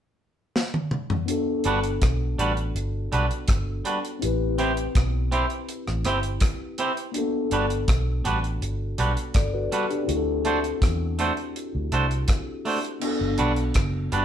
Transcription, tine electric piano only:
1.26 4.16 B3 medium
1.26 4.17 D4 medium
1.26 4.18 F#4 medium
1.31 4.19 A4 medium
4.19 7.10 C4 medium
4.19 7.11 E4 medium
4.19 7.11 G4 medium
4.25 7.13 B4 medium
7.12 7.20 A#3 soft
7.12 9.30 D4 medium
7.16 10.06 B3 medium
7.16 9.32 F#4 medium
7.16 9.33 A4 medium
9.34 9.53 A4 medium
9.34 9.52 D5 medium
9.54 9.89 F#4 medium
9.54 9.88 B4 medium
9.90 10.25 D4 medium
9.90 10.25 G4 medium
10.04 12.96 C4 medium
10.04 12.97 E4 medium
10.08 12.98 F#4 medium
10.08 10.16 G#4 medium
10.17 13.02 A4 medium
13.00 14.24 B3 medium
13.00 14.24 D4 medium
13.04 14.24 F#4 medium
13.04 14.24 A4 medium

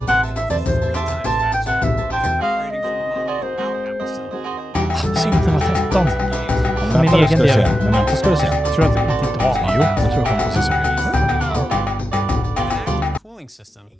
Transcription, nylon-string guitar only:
0.07 0.63 A3 soft
0.07 0.35 C4 medium
0.07 0.36 B4 medium
0.49 0.75 C4 medium
0.49 0.76 G4 medium
0.49 0.76 B4 medium
0.66 1.22 E3 medium
0.82 1.21 C4 soft
0.82 1.21 G4 medium
0.82 1.21 B4 medium
1.24 1.80 A3 medium
1.24 1.52 C4 medium
1.24 1.52 G4 medium
1.24 1.52 B4 medium
1.66 1.92 C4 medium
1.66 1.92 G4 medium
1.66 1.92 B4 medium
1.83 2.38 E3 soft
1.98 2.23 C4 medium
1.98 2.23 G4 medium
1.98 2.23 B4 medium
2.25 2.80 C4 medium
2.25 2.80 F#4 medium
2.25 2.80 A#4 medium
2.41 2.97 G#3 medium
2.83 3.09 C4 medium
2.83 3.09 F#4 medium
2.83 3.09 A#4 medium
3.00 3.55 D#3 medium
3.15 3.39 C4 medium
3.15 3.40 F#4 soft
3.15 3.40 A#4 medium
3.42 3.53 C4 medium
3.42 3.53 F#4 medium
3.42 3.53 A#4 medium
3.58 4.14 G#3 medium
3.58 3.97 C4 medium
3.58 3.98 F#4 soft
3.58 3.98 A#4 medium
4.00 4.25 C4 medium
4.00 4.26 F#4 medium
4.00 4.26 A#4 medium
4.17 4.72 D#3 soft
4.32 4.70 C4 medium
4.32 4.71 F#4 medium
4.32 4.71 A#4 medium
4.75 5.30 E3 medium
4.75 4.92 G3 medium
4.75 4.92 D4 medium
4.75 4.92 F#4 medium
5.03 5.21 G3 medium
5.03 5.21 D4 medium
5.03 5.21 F#4 medium
5.34 5.88 B2 medium
5.34 5.42 G3 medium
5.34 5.42 D4 medium
5.34 5.42 F#4 medium
5.49 5.72 G3 medium
5.49 5.73 D4 medium
5.49 5.73 F#4 medium
5.75 6.15 G3 medium
5.75 6.15 D4 medium
5.75 6.15 F#4 medium
5.92 6.47 E3 medium
6.20 6.59 G3 soft
6.20 6.59 D4 soft
6.20 6.59 F#4 medium
6.49 7.04 B2 medium
6.64 6.88 G3 medium
6.64 6.88 D4 medium
6.64 6.89 F#4 medium
6.91 7.31 G3 medium
6.91 7.31 C4 medium
6.91 7.31 E4 medium
7.07 7.62 A2 medium
7.65 8.21 E3 medium
7.65 7.75 G3 soft
7.65 7.75 C4 medium
7.65 7.76 E4 medium
7.80 8.04 G3 medium
7.80 8.05 C4 medium
7.80 8.05 E4 medium
8.06 8.47 C4 medium
8.06 8.47 F#4 medium
8.06 8.47 A4 medium
8.23 8.78 D3 medium
8.52 8.91 C4 medium
8.52 8.91 F#4 medium
8.52 8.91 A4 medium
8.81 9.36 A2 medium
8.97 9.21 C4 medium
8.97 9.21 F#4 medium
8.97 9.21 A4 medium
9.23 9.77 B3 medium
9.23 9.78 F#4 medium
9.23 9.78 A4 medium
9.39 9.95 G3 medium
9.97 10.53 D3 medium
9.97 10.25 B3 medium
9.97 10.25 F#4 medium
9.97 10.25 A4 medium
10.39 10.79 B3 medium
10.39 10.79 F#4 medium
10.39 10.80 A4 medium
10.56 11.11 G3 medium
10.84 11.23 B3 medium
10.84 11.24 F#4 medium
10.84 11.24 A4 medium
11.14 11.69 D3 medium
11.29 11.53 B3 medium
11.29 11.53 F#4 medium
11.29 11.54 A4 medium
11.55 12.10 B3 medium
11.55 12.10 F4 medium
11.55 12.10 A4 medium
11.71 12.27 G3 medium
12.13 12.53 B3 medium
12.13 12.53 F4 medium
12.13 12.53 A4 medium
12.30 12.85 D3 medium
12.57 12.75 B3 medium
12.57 12.75 F4 medium
12.57 12.76 A4 medium
12.87 13.18 G3 medium
12.87 13.12 B3 medium
12.87 13.12 F4 medium
12.87 13.12 A4 medium

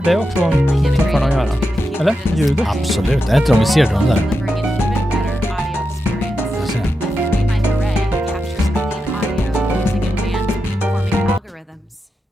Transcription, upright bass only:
0.00 0.46 F#2 medium
0.52 0.96 C#2 loud
1.00 1.73 A#1 loud
1.78 2.23 F2 loud
2.25 3.00 D#2 medium
3.04 3.49 A#1 loud
3.52 4.26 D2 medium
4.32 4.76 A1 loud
4.79 5.53 G1 loud
5.58 6.03 D2 medium
6.06 6.80 A#1 medium
6.85 7.29 D#2 loud
7.33 8.06 G#1 loud
8.11 8.56 D#2 medium
8.59 9.32 D2 medium
9.38 9.82 A1 medium
9.86 10.59 G1 medium
10.64 11.09 G2 medium
11.12 11.38 G2 loud

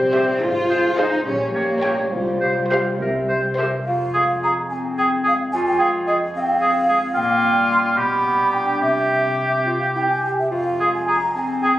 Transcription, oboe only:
0.15 0.24 C5 soft
0.70 0.79 C5 soft
0.97 1.07 C5 soft
1.55 1.65 C#5 soft
1.83 1.93 C#5 soft
2.40 2.51 C5 soft
2.69 2.80 C5 soft
3.29 3.39 C5 soft
3.58 3.68 C5 soft
4.14 4.24 G#4 soft
4.43 4.53 G#4 soft
4.98 5.08 G#4 soft
5.24 5.34 G#4 soft
5.79 5.89 G#4 medium
6.07 6.17 G#4 soft
6.61 6.71 G#4 medium
6.89 6.98 G#4 medium
7.14 7.99 F4 medium
7.98 8.81 G4 medium
8.82 10.21 G4 soft
10.80 10.90 G#4 soft
11.08 11.17 G#4 soft
11.63 11.73 G#4 soft

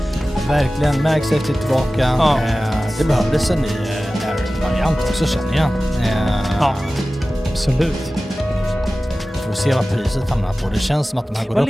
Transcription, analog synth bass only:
0.00 0.62 B1 medium
0.60 0.82 G#1 medium
0.84 1.18 A1 loud
1.21 1.53 A1 loud
1.54 2.45 G#1 loud
2.49 2.71 G#1 medium
2.72 3.07 A1 medium
3.09 3.41 A1 loud
3.43 4.34 A1 medium
4.38 4.95 B1 medium
4.98 5.30 B1 medium
5.33 6.23 B1 medium
6.28 6.50 B1 medium
6.52 6.85 C#2 medium
6.88 7.19 C#2 loud
7.22 8.18 B1 medium
8.16 8.38 F#1 medium
8.40 8.74 G#1 loud
8.77 9.12 B1 medium
9.11 9.55 G#1 medium
9.58 10.02 G#1 medium
10.05 10.27 F#1 medium
10.29 10.63 G#1 loud
10.65 10.91 B1 medium

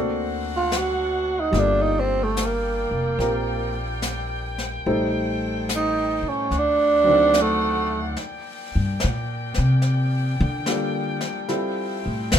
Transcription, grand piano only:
0.00 1.51 A#3 medium
0.00 1.53 C4 medium
0.00 1.53 D4 medium
0.00 1.56 F#4 medium
0.00 1.55 A4 medium
1.51 4.84 G3 medium
1.51 4.85 A#3 soft
1.51 4.86 D4 soft
1.55 3.18 F4 soft
1.55 4.86 A4 medium
3.19 4.85 C4 soft
3.19 4.86 F4 soft
3.19 4.86 G4 soft
3.19 4.86 A#4 soft
4.86 6.52 G3 soft
4.86 6.52 A3 soft
4.86 6.52 D#4 medium
4.86 6.53 A4 medium
4.86 6.52 C5 soft
7.04 8.17 F#3 medium
7.04 8.18 C4 medium
7.04 8.19 D4 soft
7.08 8.19 D#3 medium
7.08 8.20 A4 medium
10.67 11.48 G3 soft
10.67 11.50 A#3 soft
10.67 11.50 D4 soft
10.67 11.47 F4 soft
10.67 11.49 A4 medium
11.49 11.98 G3 soft
11.49 11.98 C4 soft
11.49 11.98 E4 soft
11.49 11.98 F4 soft
11.49 11.99 A4 medium

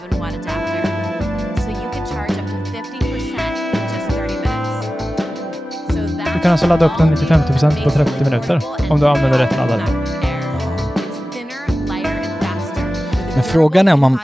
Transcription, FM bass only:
0.12 0.36 G1 loud
0.48 0.60 G1 medium
0.66 0.81 G2 soft
0.84 1.08 G2 medium
1.21 1.44 G1 medium
1.57 1.81 G1 medium
1.93 2.05 G1 medium
2.11 2.23 D2 medium
2.29 2.73 G2 loud
3.01 3.25 A1 medium
3.37 3.49 A1 medium
3.73 3.97 A2 medium
4.09 4.33 A1 medium
4.45 4.90 A2 medium
5.00 5.12 A1 medium
5.89 6.14 E2 loud
6.26 6.38 E2 medium
6.44 6.59 E1 soft
6.62 6.86 E1 medium
6.99 7.23 E2 medium
7.35 7.58 E2 medium
7.70 7.82 E2 medium
7.89 8.01 B1 medium
8.06 8.51 C3 loud
8.79 9.03 C2 loud
9.15 9.27 C2 medium
9.51 9.75 C3 medium
9.88 10.11 C2 medium
10.23 10.68 C3 medium
10.78 10.90 C2 medium
11.68 11.92 G1 loud
12.05 12.17 G1 medium
12.23 12.37 G2 soft
12.41 12.65 G2 medium
12.77 13.01 G1 medium
13.13 13.37 G1 medium
13.49 13.56 G1 medium

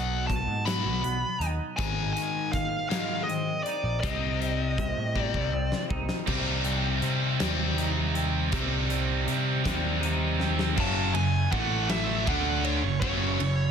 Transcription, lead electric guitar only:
0.00 0.27 F#5 loud
0.27 0.67 A5 medium
0.65 1.46 B5 loud
1.77 2.12 G#5 medium
2.13 2.49 G#5 loud
2.52 2.88 F5 medium
2.89 3.23 F5 medium
3.24 3.63 D#5 medium
3.63 4.00 D5 medium
4.00 5.18 D#5 medium
5.18 5.85 D5 medium
10.80 11.14 A5 loud
11.15 11.51 G#5 loud
11.52 11.90 F#5 medium
11.90 12.28 E5 medium
12.28 12.66 F#5 medium
12.65 13.00 C#5 medium
13.01 13.70 C#5 medium

